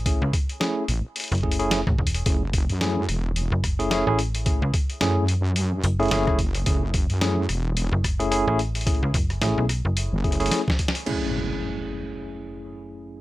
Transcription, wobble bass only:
X:1
M:4/4
L:1/16
Q:"Swing 16ths" 1/4=109
K:F#m
V:1 name="Wobble bass" clef=bass
z6 A,,, z8 z | F,,,3 F,,3 E,,,3 z6 z | z4 F,,6 z2 F,,,4 | F,,,3 F,,3 E,,,3 z6 z |
z8 z F,,,3 z4 | z16 |]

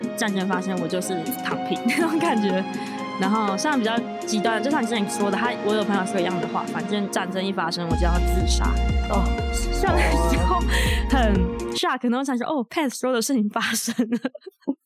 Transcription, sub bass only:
X:1
M:4/4
L:1/16
Q:1/4=122
K:Db
V:1 name="Sub bass" clef=bass
z16 | z16 | z16 | z16 |
B,,,12 z F,,,3 | B,,,8 F,,, z B,,,4 z2 |]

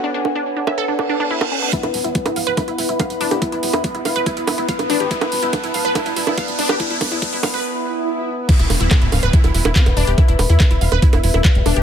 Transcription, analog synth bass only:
X:1
M:4/4
L:1/16
Q:1/4=142
K:Ddor
V:1 name="Analog synth bass" clef=bass
z16 | z E,,, E,,, E,,, z D,,, D,,, D,,, z E,,, E,,, E,,, z E,,, E,,, E,,, | z E,,, E,,, E,, z E,,, E,,, E,,, z F,,, F,,, F,,, z A,,, A,,, A,,, | z E,,, E,,, E,,, z D,,, D,,, D,,, z E,,, E,,, E,,, z E,,, E,,, E,,, |
z E,,, E,,, E,, z E,,, E,,, E,,, z8 | z E,,, E,,, E,,, z D,,, D,,, D,,, z E,,, E,,, E,,, z E,,, E,,, E,,, | z E,,, E,,, E,, z E,,, E,,, E,,, z F,,, E,,, E,,, z E,,, E,,, E,,, |]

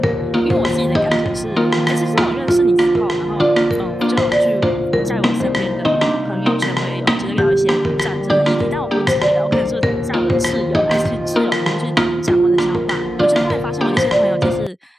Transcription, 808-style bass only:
X:1
M:4/4
L:1/16
Q:1/4=98
K:Eblyd
V:1 name="808-style bass" clef=bass
E,,3 E,,3 B,,,2 z6 D,, z | B,,,3 B,,,3 B,,,2 z6 D,, z | C,,3 C,,3 G,,,2 z6 B,,, z | G,,,3 G,,,3 G,,,2 z6 B,,, z |
E,,3 E,,3 B,,,2 z6 D,, z | B,,,3 B,,,3 B,,,2 z6 D,, z |]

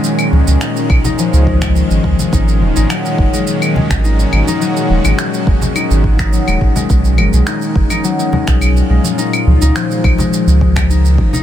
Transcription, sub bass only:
X:1
M:4/4
L:1/16
Q:1/4=105
K:C#mix
V:1 name="Sub bass" clef=bass
z2 C,, C,, z2 B,,, z2 C,,3 z G,,, C,, z | G,,,2 D,,, G,,, z2 F,,, z4 G,,,2 z G,,, z | z2 D,,, G,,, z2 F,,, z2 G,,,3 z D,,, G,,, z | B,,,2 F,,, B,,, z2 F,,, z4 B,,,2 z B,,, z |
z2 C,, C,, z2 B,,, z2 C,,4- C,, G,,, z |]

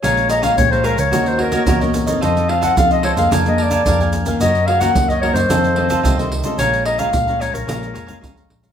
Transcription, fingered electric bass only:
X:1
M:4/4
L:1/16
Q:1/4=110
K:Bbm
V:1 name="Fingered electric bass" clef=bass
B,,,4 B,,3 D,, E,,4 =E,,4 | F,,4 F,3 F,, F,,4 F,,4 | G,,4 G,3 G,, F,,4 C,,4 | B,,,4 B,,3 B,,, B,,,2 F,,,2 A,,,2 B,,,2 |]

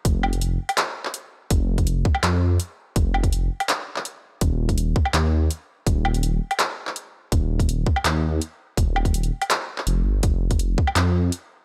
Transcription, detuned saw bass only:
X:1
M:4/4
L:1/8
Q:1/4=165
K:Ebmix
V:1 name="Detuned saw bass" clef=bass
F,,,3 z4 z | F,,,3 z F,,2 z2 | F,,,3 z4 z | E,,,3 z E,,2 z2 |
E,,,3 z4 z | E,,,3 z E,,2 z2 | E,,,3 z3 F,,, G,,, | F,,,3 z F,,2 z2 |]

